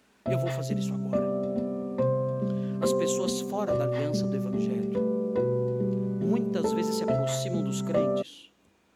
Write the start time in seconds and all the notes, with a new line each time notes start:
0.26 C3 E5
0.70 G3
1.13 B3 G4 D5
1.56 B3
1.98 C3 C5
2.41 G3
2.82 B3 G4 C5
3.26 B3
3.68 B2 D5
4.13 G3
4.53 A3 G4
4.95 A3 B4
5.35 B2 B4
5.80 G3
6.21 A3 G4
6.64 A3 A4
7.08 C3 E5
7.53 G3
7.94 B3 G4 D5